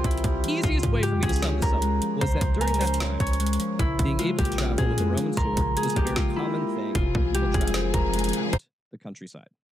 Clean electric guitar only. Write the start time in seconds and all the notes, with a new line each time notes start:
Already playing: E3 G3 C4 C5
0.24 G3
0.44 E3
0.64 C#3
0.83 F3
1.03 G#3
1.23 C#4
1.42 C#5
1.82 G#3
2.02 F3
2.22 C#3
2.41 F3
2.61 G#3
2.81 C#4
3.00 C#5
3.40 G#3
3.59 F3
3.80 C#3
3.99 F3
4.19 G#3
4.38 A#3
4.58 C#4
4.98 G#3
5.18 F3
5.37 C#3
5.57 F3
5.77 G#3
5.96 A#3
6.95 C3
7.15 F3
7.35 G#3
7.54 C4
7.74 C5
8.14 G#3
8.33 F3
8.53 C3